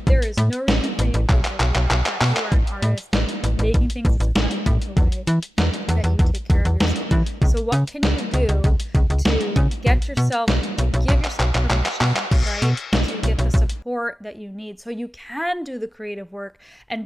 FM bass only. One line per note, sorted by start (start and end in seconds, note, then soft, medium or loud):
0.07 0.19 A1 loud
0.37 0.49 A2 loud
0.68 0.80 A1 loud
0.99 1.11 A1 loud
1.14 1.26 A1 loud
1.29 1.41 B1 loud
1.60 1.72 B1 loud
1.75 1.87 B1 loud
1.91 2.02 B1 loud
2.21 2.33 B2 medium
2.52 2.64 A1 loud
2.82 2.94 A2 medium
3.13 3.25 A1 loud
3.44 3.55 A1 loud
3.59 3.71 A1 loud
3.74 3.86 A1 loud
4.05 4.17 A1 loud
4.20 4.32 A1 medium
4.35 4.47 A1 loud
4.66 4.78 A2 loud
4.97 5.09 E2 loud
5.27 5.39 E3 loud
5.58 5.70 E2 loud
5.89 6.00 E2 loud
6.04 6.16 E2 loud
6.19 6.31 E2 loud
6.50 6.62 E2 loud
6.65 6.77 E2 medium
6.80 6.92 E2 loud
7.11 7.23 E3 loud
7.42 7.53 C#2 loud
7.72 7.84 C#3 loud
8.03 8.15 C#2 medium
8.33 8.45 C#2 loud
8.49 8.61 C#2 loud
8.64 8.76 C#2 loud
8.95 9.06 C#2 loud
9.10 9.22 C#2 medium
9.25 9.37 C#2 medium
9.56 9.68 C#3 loud
9.87 9.98 B1 loud
10.17 10.29 B2 loud
10.48 10.60 B1 loud
10.78 10.90 B1 loud
10.94 11.05 B1 loud
11.09 11.21 B1 loud
11.40 11.51 B1 loud
11.55 11.67 B1 loud
11.70 11.82 B1 loud
12.01 12.13 B2 loud
12.31 12.43 B1 loud
12.62 12.74 B2 loud
12.93 13.04 B1 loud
13.23 13.35 B1 medium
13.39 13.50 B1 loud
13.54 13.66 B1 loud